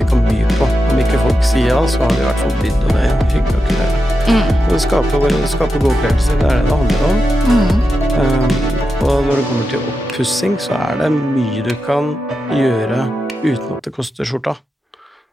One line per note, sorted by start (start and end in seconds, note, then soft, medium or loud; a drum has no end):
0.00 2.68 A1 medium
0.00 0.28 A3 loud
0.00 1.07 A3 medium
0.00 0.28 E4 medium
0.00 0.22 F#4 medium
0.00 0.28 G4 medium
0.00 1.07 G4 medium
0.00 0.28 B4 medium
0.00 1.08 B4 medium
0.00 0.28 C#5 medium
0.00 1.08 C#5 medium
0.00 0.28 F#5 loud
0.00 1.09 F#5 loud
0.00 0.22 F#5 medium
0.00 kick loud
0.10 closed hi-hat medium
0.30 1.28 A3 medium
0.30 1.28 E4 medium
0.30 0.52 F#4 medium
0.30 1.28 G4 medium
0.30 1.28 B4 medium
0.30 1.28 C#5 medium
0.30 0.52 F#5 medium
0.30 1.28 F#5 medium
0.30 kick medium
0.30 closed hi-hat medium
0.50 snare loud
0.50 closed hi-hat medium
0.61 0.82 E4 medium
0.61 0.82 E5 loud
0.70 closed hi-hat medium
0.90 1.12 E4 medium
0.90 1.12 E5 medium
0.90 closed hi-hat medium
1.01 closed hi-hat soft
1.05 1.26 A3 loud
1.05 1.27 G4 medium
1.05 closed hi-hat medium
1.10 1.28 B4 medium
1.10 1.28 C#5 medium
1.10 1.28 F#5 loud
1.10 open hi-hat medium
1.21 1.35 E4 medium
1.21 1.35 E5 medium
1.28 2.37 A3 medium
1.28 1.88 A3 loud
1.28 1.88 E4 medium
1.28 2.38 G4 medium
1.28 1.88 G4 medium
1.28 2.38 B4 medium
1.28 1.88 B4 medium
1.28 1.88 C#5 medium
1.28 2.39 C#5 medium
1.28 1.88 F#5 loud
1.28 kick loud
1.28 closed hi-hat medium
1.32 2.40 F#5 loud
1.40 1.55 G4 medium
1.40 1.55 G5 loud
1.50 closed hi-hat medium
1.61 1.89 F#4 medium
1.61 1.89 F#5 loud
1.70 closed hi-hat medium
1.90 2.28 A3 loud
1.90 2.28 E4 loud
1.90 2.28 G4 loud
1.90 2.28 B4 loud
1.90 2.28 C#5 medium
1.90 2.28 F#5 loud
1.90 closed hi-hat medium
2.00 2.29 E4 medium
2.00 2.29 E5 medium
2.10 snare loud
2.10 closed hi-hat medium
2.30 2.69 A3 medium
2.30 2.69 E4 medium
2.30 2.69 G4 medium
2.30 2.69 B4 medium
2.30 2.69 C#5 medium
2.30 2.69 E5 medium
2.30 closed hi-hat medium
2.40 2.68 A3 medium
2.40 2.55 C#4 medium
2.40 2.68 G4 medium
2.40 2.69 B4 medium
2.40 2.55 C#5 medium
2.40 2.69 C#5 medium
2.40 2.69 F#5 medium
2.50 closed hi-hat medium
2.61 2.82 B3 medium
2.61 2.82 B4 medium
2.61 kick medium
2.61 closed hi-hat soft
2.65 closed hi-hat medium
2.70 6.08 E1 medium
2.70 open hi-hat medium
2.88 4.27 E3 loud
2.88 3.48 E3 loud
2.88 4.27 D4 medium
2.88 3.12 E4 medium
2.88 3.48 E4 medium
2.88 3.48 G4 medium
2.88 4.28 G4 medium
2.88 3.48 A4 medium
2.88 4.29 A4 loud
2.88 3.48 D5 medium
2.88 3.12 E5 loud
2.88 4.28 F#5 medium
2.88 3.48 F#5 loud
2.88 kick loud
2.88 closed hi-hat medium
3.10 closed hi-hat medium
3.21 3.42 F#4 medium
3.21 3.42 F#5 loud
3.21 kick loud
3.30 closed hi-hat medium
3.50 4.48 E3 medium
3.50 4.48 E4 medium
3.50 3.72 F#4 medium
3.50 4.48 G4 medium
3.50 4.48 A4 medium
3.50 4.48 D5 medium
3.50 3.72 F#5 medium
3.50 4.48 F#5 medium
3.50 kick medium
3.50 closed hi-hat medium
3.70 snare loud
3.70 closed hi-hat medium
3.81 4.02 E4 medium
3.81 4.02 E5 medium
3.90 closed hi-hat medium
4.10 4.32 E4 medium
4.10 4.32 E5 loud
4.10 closed hi-hat medium
4.21 closed hi-hat soft
4.25 4.46 E3 loud
4.25 closed hi-hat medium
4.29 4.47 D4 medium
4.29 4.48 F#4 medium
4.29 4.48 G4 medium
4.29 4.48 A4 loud
4.29 open hi-hat medium
4.41 4.55 E4 medium
4.41 4.55 E5 medium
4.48 5.87 E3 loud
4.48 5.08 E3 loud
4.48 5.87 D4 medium
4.48 5.08 E4 medium
4.48 5.08 G4 medium
4.48 5.88 G4 medium
4.48 5.08 A4 medium
4.48 5.89 A4 loud
4.48 5.08 D5 medium
4.48 5.08 F#5 loud
4.48 5.88 F#5 medium
4.48 kick loud
4.48 closed hi-hat medium
4.61 4.75 G4 medium
4.61 4.75 G5 medium
4.70 closed hi-hat medium
4.81 5.09 F#4 medium
4.81 5.09 F#5 loud
4.90 closed hi-hat medium
5.10 5.88 E3 loud
5.10 5.88 E4 medium
5.10 5.88 G4 medium
5.10 5.88 A4 loud
5.10 5.88 D5 medium
5.10 5.88 F#5 loud
5.10 closed hi-hat medium
5.21 5.49 G4 medium
5.21 5.49 G5 loud
5.30 snare loud
5.30 closed hi-hat medium
5.50 closed hi-hat medium
5.61 5.75 G4 medium
5.61 5.75 G5 medium
5.70 closed hi-hat medium
5.81 6.02 G4 medium
5.81 6.02 G5 medium
5.81 kick medium
5.81 closed hi-hat soft
5.85 6.07 E3 loud
5.85 closed hi-hat medium
5.89 6.08 E3 loud
5.89 6.07 D4 medium
5.89 6.08 E4 medium
5.89 6.08 F#4 medium
5.89 6.08 G4 medium
5.89 6.08 A4 medium
5.89 6.08 A4 loud
5.89 6.08 D5 medium
5.89 6.08 E5 loud
5.89 open hi-hat loud
6.08 9.28 D1 medium
6.08 7.47 D3 medium
6.08 7.47 D4 medium
6.08 6.32 D4 medium
6.08 6.68 D4 loud
6.08 7.48 F#4 medium
6.08 6.68 A4 medium
6.08 6.68 C#5 medium
6.08 7.49 C#5 loud
6.08 6.32 D5 loud
6.08 6.68 E5 medium
6.08 6.68 F#5 loud
6.08 kick loud
6.08 closed hi-hat medium
6.30 closed hi-hat medium
6.41 6.62 E4 medium
6.41 6.62 E5 medium
6.41 kick loud
6.50 closed hi-hat medium
6.70 7.68 D4 medium
6.70 6.92 E4 medium
6.70 7.68 A4 medium
6.70 7.68 C#5 medium
6.70 6.92 E5 medium
6.70 7.68 E5 medium
6.70 7.68 F#5 medium
6.70 kick medium
6.70 closed hi-hat medium
6.90 snare loud
6.90 closed hi-hat medium
7.01 7.22 D4 medium
7.01 7.22 D5 loud
7.10 closed hi-hat medium
7.30 7.52 D4 medium
7.30 7.52 D5 loud
7.30 closed hi-hat medium
7.41 closed hi-hat medium
7.45 7.66 D3 loud
7.45 closed hi-hat medium
7.49 7.67 D4 medium
7.49 7.68 F#4 loud
7.49 7.68 C#5 loud
7.49 open hi-hat loud
7.61 7.75 D4 medium
7.61 7.75 D5 loud
7.68 8.77 D3 medium
7.68 8.78 D4 medium
7.68 8.79 F#4 medium
7.68 8.80 C#5 loud
7.68 kick loud
7.68 closed hi-hat medium
7.81 7.95 F#4 medium
7.81 7.95 F#5 medium
7.90 closed hi-hat medium
8.01 8.29 E4 medium
8.01 8.29 E5 loud
8.10 closed hi-hat medium
8.30 8.68 D4 loud
8.30 8.68 A4 loud
8.30 8.68 C#5 medium
8.30 8.68 E5 loud
8.30 8.68 F#5 loud
8.30 closed hi-hat medium
8.41 8.69 F#4 medium
8.41 8.69 F#5 loud
8.50 snare loud
8.50 closed hi-hat medium
8.70 9.28 D4 medium
8.70 9.28 A4 medium
8.70 9.28 C#5 medium
8.70 9.28 E5 medium
8.70 9.28 F#5 loud
8.70 closed hi-hat medium
8.79 9.27 D3 medium
8.79 9.27 D4 medium
8.79 9.28 F#4 medium
8.79 8.95 A4 medium
8.79 9.29 C#5 medium
8.79 8.95 A5 medium
8.90 closed hi-hat medium
9.01 9.22 A4 medium
9.01 9.22 A5 medium
9.01 kick medium
9.01 closed hi-hat soft
9.05 closed hi-hat medium
9.10 open hi-hat loud
9.28 10.67 B2 medium
9.28 10.67 B3 medium
9.28 12.48 B3 medium
9.28 10.68 A4 medium
9.28 12.48 B4 medium
9.28 12.48 C#5 medium
9.28 12.48 D5 medium
9.28 12.48 A5 medium
9.28 downlifter medium
9.32 10.69 D4 loud
10.10 finger snap medium
10.69 10.86 B2 loud
10.69 10.87 B3 medium
10.69 10.88 A4 medium
10.69 10.88 D5 loud
10.88 12.27 B2 medium
10.88 12.27 B3 medium
10.88 12.28 A4 medium
10.92 12.29 D4 medium
11.70 finger snap medium
12.29 12.47 B2 medium
12.29 12.47 B3 medium
12.29 12.48 A4 medium
12.29 12.48 D5 loud
12.48 13.80 A3 medium
12.48 13.80 E4 medium
12.48 13.80 G4 medium
12.48 13.80 B4 medium
12.48 13.80 C#5 medium
12.48 13.80 F#5 medium
12.52 13.80 C#5 loud
13.30 finger snap medium